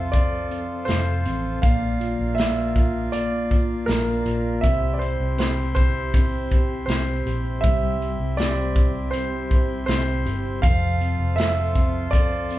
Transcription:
Already playing: F1 F3 C4 F4 A4 C5 E5
0.12 A4 D5, kick, closed hi-hat
0.51 C4, closed hi-hat
0.85 F1 A4 C5, snare, closed hi-hat
1.25 A1 C4, closed hi-hat
1.61 A#1 A#3 D4 F4 F5, kick, closed hi-hat
2.00 F4, closed hi-hat
2.19 A#1
2.35 A#3 E5, closed hi-hat
2.40 snare
2.75 F4, kick, closed hi-hat
3.12 A#3 D5, closed hi-hat
3.50 F4, kick, closed hi-hat
3.86 A#1 A#3 A#4, snare, closed hi-hat
4.25 A#1 F4, closed hi-hat
4.61 C2 C3 C4 E4 G4 E5, kick, closed hi-hat
4.94 D5
4.99 G4 C5, closed hi-hat
5.20 C2
5.38 C4 C5, snare, closed hi-hat
5.75 G4 C5, kick, closed hi-hat
6.14 C4, kick, closed hi-hat
6.51 G4, kick, closed hi-hat
6.86 C2 C4 C5, snare, closed hi-hat
7.26 A#1 G4, closed hi-hat
7.61 C2 G3 E5, kick, closed hi-hat
8.01 G4, closed hi-hat
8.19 C2
8.37 C4 D5, snare, closed hi-hat
8.76 G4, kick, closed hi-hat
9.11 C4 C5, closed hi-hat
9.50 G4, kick, closed hi-hat
9.86 C2 C4 C5, snare, closed hi-hat
10.25 G1 G4, closed hi-hat
10.62 F1 F3 F4 A4 C5 F5, kick, closed hi-hat
11.01 C4, closed hi-hat
11.20 F1
11.36 A4 E5, closed hi-hat
11.40 snare
11.76 C4, kick, closed hi-hat
12.11 A4 D5, kick, closed hi-hat
12.51 C4, closed hi-hat

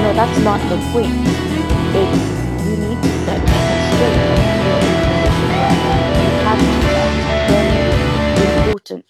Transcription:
Already playing: E1 E2 B2 E3 E4 B4 F#5
0.15 E1 E2 B2 E3 E4, open hi-hat
0.25 snare
0.36 E1 E4, snare, open hi-hat
0.59 E1 C#4, open hi-hat
0.81 E1, open hi-hat
1.03 D2 B3, open hi-hat
1.26 E1 F#4, snare, open hi-hat
1.48 E4, open hi-hat
1.69 E1 E2 B2 E3, kick, open hi-hat
1.91 E1 E2 B2 E3, open hi-hat
2.13 G#1, snare, open hi-hat
2.36 B1, open hi-hat
2.59 E2, open hi-hat
2.81 E1, open hi-hat
3.03 E1, snare, open hi-hat
3.25 snare
3.37 floor tom
3.47 E1 E2 B2 E3 E4 B4 F#5, kick, crash
3.52 E5
3.70 E1 E2 B2 E3
3.92 E1 E2 B2 E3, snare, open hi-hat
3.97 D5
4.14 E1 E2 B2 E3 D5, kick
4.36 E1 E2 B2 E3 E5, kick, open hi-hat
4.59 E1 E2 B2 E3 D5
4.81 E1 E2 B2 E3 E5, snare, open hi-hat
5.03 E1 E2 B2 E3, kick
5.26 E1 E2 B2 E3, kick, open hi-hat
5.47 E1 E2 B2 E3 G5
5.70 E1 E2 B2 E3 B5, snare, open hi-hat
5.86 G5
5.92 E1 E2 B2 E3 E5, kick
6.08 D5
6.14 E1 E2 B2 E3, kick, open hi-hat
6.19 E5
6.29 D5
6.37 E1 E2 B2 E3 B4
6.51 G4
6.59 C#2 E2 B2 E3 B4, snare, open hi-hat
6.81 D2 D3 A3 D4 A4 D5 E5, kick, crash
7.04 D2 D3 A3 D4
7.26 D2 D3 A3 D4
7.30 E5
7.47 D2 D3 A3 D4 E5, snare, open hi-hat
7.70 D2 D3 A3 D4 D5, kick
7.92 D2 D3 A3 D4 B4, kick, open hi-hat
8.14 D2 D3 A3 D4 D5
8.36 D2 D3 A3 D4 D5, snare, open hi-hat
8.57 D2 D3 A3 D4 B4, kick

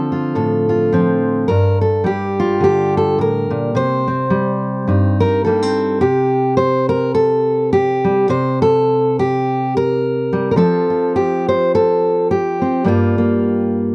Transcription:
Already playing: D3 F3 C4 A4
0.12 F4
0.35 A2 A4
0.69 F4
0.92 F3 C4
1.48 G2 A#4
1.81 A4
2.04 G3 G4
2.40 F4
2.60 D3 G4
2.97 A4
3.18 A2 A#4
3.50 A#2
3.75 C3 C5
4.07 C4
4.30 G3
4.87 G2 D#4
5.20 D#4 A#4
5.45 G3 A#3 A4
5.62 C4
6.01 C3 G4
6.57 C5
6.89 A#4
7.15 A4
7.73 G4
8.04 G3
8.29 C3 C5
8.62 A4
9.19 G4
9.77 A#4
10.33 G3
10.51 A#4
10.56 F3 C4 F4 A4
10.90 F4
11.16 G4
11.49 C5
11.75 A4
12.31 G4
12.62 C4
12.84 G2 G3 A#3 F4
13.18 A#3

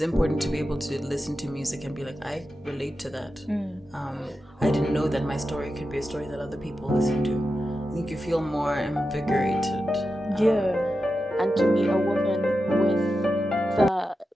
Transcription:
0.12 G1 A#3 D4 G4
4.61 D2 A#3 D4 G4
6.88 D2 A3 C4 F#4
8.66 D5
8.96 F#5
9.27 G2 A#3 D4 G4 G5
9.88 D#5
10.46 D5
10.74 C5
11.03 D5
11.31 A#4
11.56 G2 A3 D4 F4 C5
11.88 D5
12.16 D5
12.44 C5
12.68 G2 A3 D4 D5
12.72 F4
13.24 D5
13.51 F5
13.77 D#2 G3 C4 G4 G5

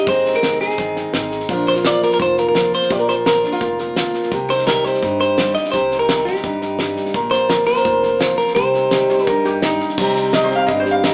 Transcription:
0.07 G#1 G#3 C4 D#4 G#4 C5, kick, snare
0.25 D#4, snare
0.34 A#4, snare
0.43 F1 G#3, snare, hi-hat pedal
0.61 D#4 G#4, snare
0.70 snare
0.78 G1 D#3 D#4, kick, snare
0.96 D#4, snare
1.13 G#1 G#3 D#4, snare, hi-hat pedal
1.31 snare
1.40 snare
1.49 A#1 A#2 F3 D4 F4 A#4, kick, snare
1.66 D4 C5, snare
1.75 F4, snare
1.85 F3 D5, snare, hi-hat pedal
2.02 F4 A#4, snare
2.11 A#4, snare
2.20 F1 A#2 F4 C5, kick, snare
2.37 F4 A#4, snare
2.49 A#4
2.55 F3 F4, snare, hi-hat pedal
2.73 C5, snare
2.82 snare
2.90 A#1 A#2 G4 D5, kick, snare
2.99 A#4
3.09 F4 C5, snare
3.26 F3 A#4, snare, hi-hat pedal
3.44 D4, snare
3.52 F4, snare
3.61 F1 A#2 F4, kick, snare
3.79 A#4, snare
3.96 F3 F4, snare, hi-hat pedal
4.14 snare
4.23 snare
4.32 C2 C3 G4, kick, snare
4.49 D#4 C5, snare
4.58 snare
4.67 G3 A#4, snare, hi-hat pedal
4.84 G4 C5, snare
4.94 snare
5.02 G2 D#4, kick, snare
5.20 G4 C5, snare
5.38 G3 D#4, snare, hi-hat pedal
5.55 D#5, snare
5.65 snare
5.72 C2 C3 G4 C5, kick, snare
5.91 D#4, snare
5.99 A#4
6.09 G3, snare, hi-hat pedal
6.25 D#4 G4, snare
6.36 snare
6.43 G2 D#4, kick, snare
6.62 D#4, snare
6.79 G3 D#4, snare, hi-hat pedal
6.96 snare
7.06 snare
7.14 A#1 A#2 A#4, kick, snare
7.31 F4 C5, snare
7.49 F3 A#4, snare, hi-hat pedal
7.66 G4 C5, snare
7.75 A#4, snare
7.83 F1 A#2 F4, kick, snare
8.03 A#4, snare
8.19 F3 F4, snare, hi-hat pedal
8.38 A#4, snare
8.48 snare
8.55 C2 C3 G4 C5, kick, snare
8.74 D#4, snare
8.91 G3, snare, hi-hat pedal
9.09 G4 C5, snare
9.18 snare
9.27 G2 D#4 A#4, kick, snare
9.45 G4, snare
9.62 G3 D#4, snare, hi-hat pedal
9.80 snare
9.89 snare
9.98 C2 C3 G3 C4 D#4 G4, kick, snare, crash
10.16 D#4, snare
10.33 G3 D#5, snare, hi-hat pedal
10.44 C5
10.51 G4, snare
10.55 F5
10.67 G1 G2 D#4 D#5, kick, snare
10.80 C5
10.86 G4, snare
10.91 F5
11.03 G3 D#4 D#5, snare, hi-hat pedal

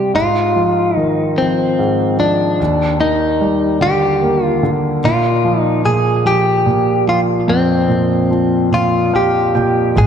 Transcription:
Already playing: C3 G3 G4
0.14 G#2 F4
0.56 F3
0.97 D#3 D#4
1.38 F3 C4
1.79 G#2
2.19 F3 D4
2.60 D#2
3.01 D#3 D#4
3.41 G3
3.81 D3 G4
4.22 A#3
4.44 F4
4.63 D3
5.04 A#2 F4
5.45 F3
5.60 D#4
5.85 A#2 G#4
6.25 F3 G4
6.66 A#2
7.07 F3 F4
7.48 F2 C4
7.89 A#2
8.31 F3
8.71 A#2 F4
9.13 F3 G4 F5
9.55 A#2 G5
9.96 G#1 G#3 G#4

